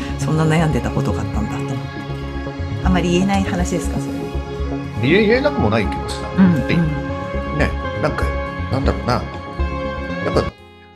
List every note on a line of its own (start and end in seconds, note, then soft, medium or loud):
0.00 10.49 C#3 medium
0.00 10.49 F3 medium
0.00 10.49 C#4 medium
0.00 10.49 G#4 medium
0.09 0.21 C#2 medium
0.22 0.33 C#3 medium
0.34 0.42 F2 medium
0.46 0.54 G#2 medium
0.59 0.64 C#2 loud
0.71 0.79 C#2 medium
0.84 0.96 C#2 medium
0.97 1.08 C#3 loud
1.09 1.17 F2 medium
1.21 1.29 G#2 medium
1.34 1.39 C#2 medium
1.46 1.54 C#2 medium
1.59 1.71 C#2 medium
1.71 1.83 C#3 loud
1.84 1.92 F2 medium
1.96 2.04 G#2 medium
2.09 2.14 C#2 medium
2.21 2.29 C#2 medium
2.34 2.46 C#2 medium
2.46 2.58 C#3 loud
2.59 2.67 F2 medium
2.72 2.79 G#2 medium
2.84 2.89 C#2 loud
2.97 3.04 C#2 medium
3.09 3.21 C#2 medium
3.21 3.33 C#3 loud
3.34 3.42 F2 medium
3.46 3.54 G#2 medium
3.59 3.64 C#2 loud
3.72 3.79 C#2 medium
3.84 3.96 C#2 medium
3.96 4.08 C#3 loud
4.09 4.17 F2 medium
4.22 4.29 G#2 medium
4.34 4.39 C#2 medium
4.47 4.54 C#2 medium
4.59 4.71 C#2 medium
4.72 4.83 C#3 loud
4.84 4.92 F2 medium
4.97 5.04 G#2 medium
5.09 5.14 C#2 medium
5.22 5.29 C#2 medium
5.34 5.45 C#2 medium
5.34 5.81 G#4 medium
5.47 5.54 C#2 medium
5.59 5.67 F2 medium
5.72 5.79 G#2 medium
5.84 5.89 C#2 loud
5.84 6.11 G#4 medium
5.97 6.04 C#2 medium
6.09 6.20 C#2 medium
6.09 7.11 C5 loud
6.22 6.29 C#2 medium
6.34 6.42 F2 medium
6.46 6.54 G#2 medium
6.59 6.64 C#2 loud
6.71 6.79 C#2 medium
6.84 6.95 C#2 medium
6.96 7.04 C#2 medium
7.09 7.17 F2 medium
7.09 7.84 C#5 loud
7.22 7.29 G#2 medium
7.34 7.39 C#2 medium
7.46 7.54 C#2 medium
7.59 7.70 C#2 medium
7.71 7.79 C#2 medium
7.84 7.92 F2 medium
7.84 8.11 C5 medium
7.96 8.04 G#2 medium
8.09 8.14 C#2 medium
8.09 8.84 C#5 loud
8.21 8.29 C#2 medium
8.34 8.45 C#2 medium
8.46 8.54 C#2 medium
8.59 8.67 F2 medium
8.71 8.79 G#2 medium
8.84 8.89 C#2 loud
8.96 9.04 C#2 medium
9.09 9.20 C#2 medium
9.21 9.29 C#2 medium
9.34 9.42 F2 medium
9.47 9.54 G#2 medium
9.59 9.64 C#2 loud
9.59 10.06 C5 loud
9.71 9.79 C#2 medium
9.84 9.95 C#2 medium
9.97 10.04 C#2 medium
10.09 10.17 F2 medium
10.09 10.49 C#5 loud
10.21 10.29 G#2 medium
10.34 10.39 C#2 loud